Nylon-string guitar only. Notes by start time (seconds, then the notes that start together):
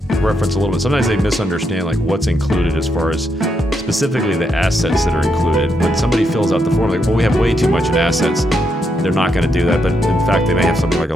4.95 G#4
5.24 A4
5.54 B4
5.82 G#4
6.14 E4
7.34 F#4
7.63 A4
7.93 B4
8.22 F#4
8.53 G#4
9.72 F#4
10.02 A4
10.33 B4
10.64 G#4
10.94 F#4